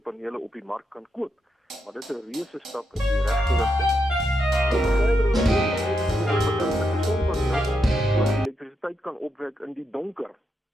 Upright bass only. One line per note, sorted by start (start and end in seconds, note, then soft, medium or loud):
2.95 3.43 G1 medium
3.46 3.56 D2 medium
3.57 4.17 C#2 medium
4.20 4.80 C2 medium
4.83 5.30 G1 medium
5.34 5.44 C2 medium
5.45 6.05 F2 medium
6.08 6.37 G#2 medium
6.39 6.68 E2 medium
6.70 7.17 F2 medium
7.21 7.32 D#2 medium
7.33 7.80 C2 medium
7.83 7.95 C3 medium
7.95 8.45 G#1 medium